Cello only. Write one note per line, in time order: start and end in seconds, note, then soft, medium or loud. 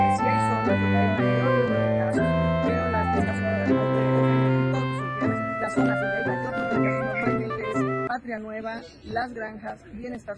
0.00 0.19 G2 medium
0.21 0.69 A2 medium
0.70 1.18 G2 medium
1.19 1.67 B2 medium
1.69 2.17 A2 medium
2.19 2.65 E2 medium
2.68 3.21 F2 medium
3.19 3.73 G2 medium
3.72 5.05 C3 medium
5.26 5.73 A2 medium
5.77 6.23 C3 medium
6.25 6.72 B2 medium
6.75 7.21 C3 medium
7.26 7.72 B2 medium
7.75 8.07 C3 medium